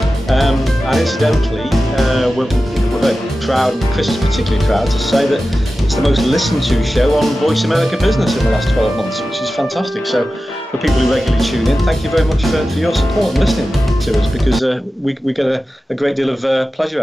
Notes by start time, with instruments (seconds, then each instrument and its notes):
Already playing: overdriven electric guitar E5
0.01 fingered electric bass D3, kick, high conga
0.13 muted overdriven electric guitar stroke, closed hi-hat
0.28 fingered electric bass G#1, overdriven electric guitar F4 G4 C5 E5, kick
0.40 fingered electric bass A1, upright piano G3 B3 C4 E4, overdriven electric guitar E4 G4 C5 E5, alto saxophone A4, kick, closed hi-hat, muted conga
0.55 snare
0.66 fingered electric bass A1, alto saxophone C5, muted overdriven electric guitar stroke, kick, closed hi-hat
0.80 overdriven electric guitar E4 G4 C5 E5, alto saxophone D5
0.93 fingered electric bass E2, muted overdriven electric guitar stroke, snare, closed hi-hat, high conga
1.06 alto saxophone C5, muted overdriven electric guitar stroke
1.18 fingered electric bass A2, overdriven electric guitar E4 G4 C5 E5, alto saxophone A4, closed hi-hat, muted conga
1.31 alto saxophone G4, muted overdriven electric guitar stroke, kick, snare
1.45 alto saxophone E4
1.58 alto saxophone D4
1.71 fingered electric bass A1, upright piano G3 C4 E4, alto saxophone E4, overdriven electric guitar E4 G4 C5 E5, kick, snare, crash
1.85 alto saxophone E4
1.98 fingered electric bass A1, upright piano G3 C4 E4, overdriven electric guitar E4 G4 C5 E5, alto saxophone G4, kick, snare, crash
2.12 alto saxophone E4
2.50 fingered electric bass G1, upright piano A#3 D4 F4 A4, alto saxophone F4, kick, closed hi-hat, muted conga
2.65 snare
2.76 overdriven electric guitar A#3 F4 A4 D5, kick, closed hi-hat, muted conga
2.91 upright piano A#3 D4 F4 A4, muted fingered electric bass stroke, closed hi-hat
3.03 muted overdriven electric guitar stroke, snare, closed hi-hat, high conga
3.17 overdriven electric guitar A#3 F4 A4 D5
3.29 fingered electric bass D2, alto saxophone G4, muted overdriven electric guitar stroke, closed hi-hat, muted conga
3.43 muted overdriven electric guitar stroke, snare
3.55 fingered electric bass G2, muted overdriven electric guitar stroke, closed hi-hat
3.69 muted overdriven electric guitar stroke
3.81 horn section F3 D4 A#4, overdriven electric guitar A#3 F4 A4 D5, upright piano A#3 D4 F4 G4, muted fingered electric bass stroke, kick, closed hi-hat, muted conga, low conga
3.95 fingered electric bass G2, muted overdriven electric guitar stroke
4.08 muted overdriven electric guitar stroke, snare, closed hi-hat, high conga
4.21 fingered electric bass G1, horn section F3 D4 A4, muted overdriven electric guitar stroke, kick, closed hi-hat, high conga
4.34 fingered electric bass F1, alto saxophone A4, open hi-hat, high conga
4.47 fingered electric bass F#1, overdriven electric guitar A#3 F4 A4 D5, kick
4.60 fingered electric bass G1, upright piano A#3 D4 F4 A4, kick, closed hi-hat, muted conga
4.75 snare
4.86 overdriven electric guitar A#3 F4 A4 D5, kick, closed hi-hat, muted conga
5.00 upright piano A#3 D4 F4 A4, muted fingered electric bass stroke, closed hi-hat
5.12 muted overdriven electric guitar stroke, snare, closed hi-hat, high conga
5.25 overdriven electric guitar A#3 F4 A4 D5
5.39 fingered electric bass F1, muted overdriven electric guitar stroke, closed hi-hat, muted conga
5.53 muted overdriven electric guitar stroke, kick, snare
5.65 muted overdriven electric guitar stroke, closed hi-hat, low conga
5.79 fingered electric bass G1, muted overdriven electric guitar stroke, kick, snare
5.90 horn section F3 D4 A4, overdriven electric guitar A#3 F4 A4 D5, upright piano A#3 D4 F4 G4, closed hi-hat, muted conga
6.05 fingered electric bass A1, muted overdriven electric guitar stroke, kick
6.17 muted overdriven electric guitar stroke, snare, closed hi-hat, high conga
6.31 horn section F3 D4 A#4, muted overdriven electric guitar stroke, closed hi-hat, high conga
6.44 fingered electric bass A1, open hi-hat, high conga
6.57 fingered electric bass B1, overdriven electric guitar A#3 F4 A4 D5
6.70 fingered electric bass C2, upright piano A#3 D4 E4 A4, alto saxophone A4, kick, closed hi-hat, muted conga
6.84 snare
6.95 overdriven electric guitar A#3 E4 A4 D5, kick, closed hi-hat, muted conga
7.10 upright piano A#3 D4 E4 A4, muted fingered electric bass stroke, closed hi-hat
7.21 muted overdriven electric guitar stroke, snare, closed hi-hat, high conga
7.36 overdriven electric guitar A#3 E4 A4 D5
7.48 fingered electric bass A2, muted overdriven electric guitar stroke, closed hi-hat, muted conga
7.61 muted overdriven electric guitar stroke, snare
7.74 fingered electric bass C3, alto saxophone D5, muted overdriven electric guitar stroke, closed hi-hat
7.88 muted overdriven electric guitar stroke
7.99 horn section G3 E4 A#4, upright piano A#3 D4 E4 A4, overdriven electric guitar A#3 E4 A4 D5, alto saxophone D5, muted fingered electric bass stroke, kick, closed hi-hat, muted conga, low conga
8.14 fingered electric bass C3, muted overdriven electric guitar stroke
8.27 alto saxophone C5, muted overdriven electric guitar stroke, snare, closed hi-hat, high conga
8.40 fingered electric bass C2, horn section G3 E4 A#4, muted overdriven electric guitar stroke, kick, closed hi-hat, high conga
8.52 fingered electric bass A#1, open hi-hat, high conga
8.67 fingered electric bass B1, overdriven electric guitar A#3 E4 A4 D5, kick
8.79 upright piano A#3 D4 E4 C5, alto saxophone D5
9.05 overdriven electric guitar A#3 E4 A4 D5
9.18 upright piano A#3 D4 E4 G4
9.32 muted overdriven electric guitar stroke
9.46 overdriven electric guitar A#3 E4 A4 D5
9.58 muted overdriven electric guitar stroke
9.71 alto saxophone G4, muted overdriven electric guitar stroke
9.84 muted overdriven electric guitar stroke
9.98 overdriven electric guitar A#3 E4 A4 D5
10.09 horn section G3 E4 A#4, upright piano A#3 D4 E4 A4, muted overdriven electric guitar stroke
10.22 muted overdriven electric guitar stroke
10.34 muted overdriven electric guitar stroke
10.48 horn section G3 E4 A#4, muted overdriven electric guitar stroke
10.74 overdriven electric guitar A#3 E4 A4 D5
10.86 fingered electric bass D2, upright piano C4 E4 F4 G4, overdriven electric guitar F4 G4 C5 E5, kick, crash, muted conga
11.02 snare
11.13 muted overdriven electric guitar stroke, muted fingered electric bass stroke, closed hi-hat
11.26 fingered electric bass D3, overdriven electric guitar F4 G4 C5 E5, kick
11.38 muted overdriven electric guitar stroke, snare, closed hi-hat, high conga
11.53 fingered electric bass D2, muted overdriven electric guitar stroke
11.64 overdriven electric guitar F4 G4 C5 E5, kick, closed hi-hat, muted conga
11.78 fingered electric bass F2, muted overdriven electric guitar stroke, kick, snare
11.90 fingered electric bass D2, muted overdriven electric guitar stroke, closed hi-hat
12.05 overdriven electric guitar F4 G4 C5 E5
12.17 fingered electric bass D3, muted overdriven electric guitar stroke, kick, closed hi-hat, muted conga, low conga
12.31 muted overdriven electric guitar stroke, kick
12.44 fingered electric bass D2, upright piano C4 E4 F4 G4, muted overdriven electric guitar stroke, snare, closed hi-hat, high conga
12.58 muted overdriven electric guitar stroke, high conga
12.70 fingered electric bass F2, closed hi-hat
12.84 overdriven electric guitar F4 G4 C5 E5
12.95 fingered electric bass D2, upright piano C4 E4 F4 A4, overdriven electric guitar F4 G4 C5 E5, kick, closed hi-hat, muted conga
13.10 snare
13.21 muted overdriven electric guitar stroke, closed hi-hat
13.36 fingered electric bass C2, overdriven electric guitar F4 G4 C5 E5, kick
13.47 muted overdriven electric guitar stroke, snare, closed hi-hat, high conga
13.62 muted overdriven electric guitar stroke, muted fingered electric bass stroke
13.73 fingered electric bass C2, overdriven electric guitar F4 G4 C5 E5, kick, closed hi-hat, muted conga
13.88 muted overdriven electric guitar stroke, kick, snare
14.00 muted overdriven electric guitar stroke, muted fingered electric bass stroke, closed hi-hat, low conga
14.14 fingered electric bass D2, overdriven electric guitar F4 G4 C5 E5, kick, snare
14.26 muted overdriven electric guitar stroke, closed hi-hat, muted conga, low conga
14.39 muted overdriven electric guitar stroke, kick
14.51 upright piano C4 E4 F4 A4, muted overdriven electric guitar stroke, snare, closed hi-hat, high conga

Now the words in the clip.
Um, and incidentally, uh, we're, you know, we're very proud, and Chris is particularly proud to say that it's the most listened to show on Voice America Business in the last 12 months, which is fantastic. So, for people who regularly tune in, thank you very much for, for your support and listening to us because uh, we, we get a, a great deal of uh, pleasure